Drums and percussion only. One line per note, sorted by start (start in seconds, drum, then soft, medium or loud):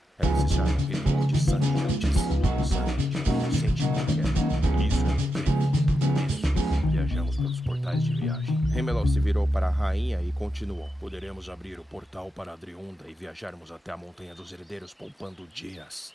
0.23 kick loud
0.23 closed hi-hat medium
0.23 low conga medium
0.23 shekere medium
0.37 high conga medium
0.37 shekere soft
0.51 kick medium
0.51 closed hi-hat medium
0.51 shekere medium
0.65 snare medium
0.65 closed hi-hat soft
0.65 shekere soft
0.78 closed hi-hat medium
0.78 shekere medium
0.93 snare medium
0.93 closed hi-hat soft
0.93 high conga medium
0.93 shekere soft
1.06 kick medium
1.06 closed hi-hat soft
1.06 high conga medium
1.06 shekere medium
1.21 closed hi-hat soft
1.21 shekere soft
1.34 closed hi-hat medium
1.34 shekere medium
1.48 kick medium
1.48 closed hi-hat soft
1.48 high conga medium
1.48 low conga medium
1.48 shekere soft
1.62 snare soft
1.62 closed hi-hat medium
1.62 high conga medium
1.62 shekere medium
1.76 snare medium
1.76 closed hi-hat soft
1.76 shekere soft
1.89 closed hi-hat medium
1.89 high conga medium
1.89 shekere medium
2.03 snare medium
2.03 closed hi-hat soft
2.03 shekere soft
2.16 kick medium
2.16 open hi-hat medium
2.16 shekere medium
2.31 closed hi-hat soft
2.31 shekere soft
2.44 kick medium
2.44 closed hi-hat medium
2.44 low conga medium
2.44 shekere medium
2.58 high conga medium
2.58 shekere soft
2.71 kick medium
2.71 closed hi-hat soft
2.71 shekere medium
2.86 snare medium
2.86 closed hi-hat soft
2.86 shekere soft
2.99 closed hi-hat medium
2.99 shekere medium
3.13 snare medium
3.13 closed hi-hat soft
3.13 shekere soft
3.25 kick medium
3.25 open hi-hat medium
3.25 high conga medium
3.25 shekere medium
3.39 snare soft
3.39 closed hi-hat soft
3.39 low conga medium
3.39 shekere soft
3.53 snare soft
3.53 closed hi-hat medium
3.53 shekere medium
3.67 kick medium
3.67 closed hi-hat soft
3.67 high conga medium
3.67 low conga medium
3.67 shekere soft
3.80 closed hi-hat medium
3.80 high conga medium
3.80 shekere medium
3.94 snare medium
3.94 closed hi-hat soft
3.94 shekere soft
4.08 closed hi-hat medium
4.08 high conga medium
4.08 shekere medium
4.22 snare medium
4.22 shekere soft
4.36 kick medium
4.36 closed hi-hat medium
4.36 high conga medium
4.36 shekere medium
4.50 snare soft
4.50 shekere soft
4.63 kick medium
4.63 closed hi-hat medium
4.63 low conga medium
4.63 shekere medium
4.78 high conga medium
4.78 shekere soft
4.90 kick medium
4.90 snare soft
4.90 closed hi-hat medium
4.90 shekere medium
5.05 snare medium
5.05 closed hi-hat soft
5.05 shekere soft
5.18 closed hi-hat medium
5.18 shekere medium
5.32 snare medium
5.32 closed hi-hat soft
5.32 shekere soft
5.46 kick medium
5.46 closed hi-hat medium
5.46 high conga medium
5.46 shekere medium
5.60 closed hi-hat soft
5.60 shekere soft
5.74 closed hi-hat medium
5.74 shekere medium
5.88 kick medium
5.88 closed hi-hat soft
5.88 low conga medium
5.88 shekere soft
6.01 closed hi-hat medium
6.01 high conga loud
6.01 shekere medium
6.15 snare medium
6.15 closed hi-hat soft
6.15 shekere soft
6.29 closed hi-hat medium
6.29 high conga medium
6.29 shekere medium
6.42 snare medium
6.42 closed hi-hat soft
6.42 shekere soft
6.56 kick medium
6.56 open hi-hat medium
6.56 high conga medium
6.56 shekere medium
6.71 snare soft
6.71 closed hi-hat soft
6.71 shekere soft